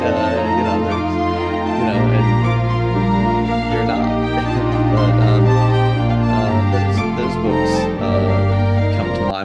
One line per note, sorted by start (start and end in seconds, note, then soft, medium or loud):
0.00 1.94 F2 medium
0.00 0.40 C4 soft
0.00 1.89 D#4 medium
0.00 0.38 A4 medium
0.00 0.91 A4 medium
0.00 0.39 D#5 medium
0.00 0.07 F5 medium
0.14 0.39 A5 medium
0.39 0.90 A3 soft
0.39 1.93 F4 medium
0.39 1.42 F5 medium
0.39 0.65 A#5 medium
0.65 0.73 A5 medium
0.90 1.92 A3 medium
0.90 1.91 F4 medium
0.90 0.98 D6 medium
1.15 1.41 C6 medium
1.40 1.93 G5 medium
1.40 1.67 A#5 medium
1.66 1.92 A5 medium
1.92 3.92 A#1 medium
1.92 2.45 A#3 medium
1.92 2.44 D4 soft
1.92 2.44 F4 medium
1.92 2.44 G4 medium
1.92 3.95 F5 medium
1.92 2.00 A#5 medium
2.19 2.44 A#5 medium
2.44 2.95 F3 medium
2.44 2.94 F4 medium
2.44 2.96 F4 medium
2.44 3.96 A#4 medium
2.44 2.52 D6 medium
2.70 2.78 C6 medium
2.95 3.20 G3 medium
2.95 3.46 D4 medium
2.95 3.03 G4 medium
2.95 3.44 A#5 medium
3.20 3.46 A3 medium
3.20 3.45 F4 medium
3.43 3.95 A#3 medium
3.43 3.95 D4 medium
3.43 3.53 A#4 medium
3.43 3.93 F5 medium
3.71 3.79 A4 medium
3.95 5.94 A#1 medium
3.95 4.45 A#3 medium
3.95 4.96 D#4 medium
3.95 4.94 G4 medium
3.95 4.45 G4 medium
3.95 4.94 D#5 medium
4.08 4.13 D#5 medium
4.19 4.44 G5 medium
4.45 5.47 D4 medium
4.45 4.96 F4 medium
4.45 4.53 A5 medium
4.71 4.79 G5 medium
4.96 5.98 D#4 medium
4.96 5.46 D#4 medium
4.96 5.97 G4 medium
4.96 5.47 F5 medium
4.96 5.04 C6 medium
5.20 5.28 A#5 medium
5.45 5.98 C4 medium
5.45 5.96 G4 medium
5.45 5.98 D#5 medium
5.45 5.71 A5 medium
5.72 5.97 G5 medium
5.96 6.47 A#1 medium
5.96 6.47 A#3 soft
5.96 6.46 D4 medium
5.96 6.46 F4 medium
5.96 6.47 F4 medium
5.96 6.46 D5 soft
6.09 6.14 F5 medium
6.22 6.47 A5 medium
6.45 6.98 G1 soft
6.45 6.97 A#3 soft
6.45 6.97 D4 soft
6.45 6.97 G4 medium
6.45 6.98 G4 medium
6.45 6.95 F5 medium
6.45 6.72 A#5 medium
6.72 6.80 A5 medium
6.96 7.99 F1 medium
6.96 7.48 A3 medium
6.96 7.47 F4 medium
6.96 7.48 F4 soft
6.96 7.47 A4 soft
6.96 7.46 F5 medium
6.96 7.04 D6 medium
7.22 7.30 C6 medium
7.47 7.99 G3 medium
7.47 7.98 D#4 medium
7.47 7.99 A4 medium
7.47 7.98 C5 soft
7.47 7.99 G5 medium
7.47 7.73 A#5 medium
7.74 7.82 A5 medium
7.97 8.98 G1 medium
7.97 8.47 A#3 soft
7.97 8.47 D4 medium
7.97 8.49 G4 medium
7.97 8.46 A#4 medium
7.97 8.46 D5 soft
8.13 8.18 D5 medium
8.26 8.50 F5 medium
8.49 9.01 A#3 soft
8.49 8.58 D4 soft
8.49 8.99 A#4 soft
8.49 9.01 A#4 medium
8.49 8.99 D5 soft
8.49 8.77 G5 medium
8.76 9.01 D#4 soft
8.76 9.02 F5 medium
9.00 9.30 F1 soft
9.00 9.30 F3 soft
9.00 9.30 F4 soft
9.00 9.30 A#4 soft
9.00 9.30 A#4 medium
9.00 9.30 D5 soft
9.00 9.28 A#5 medium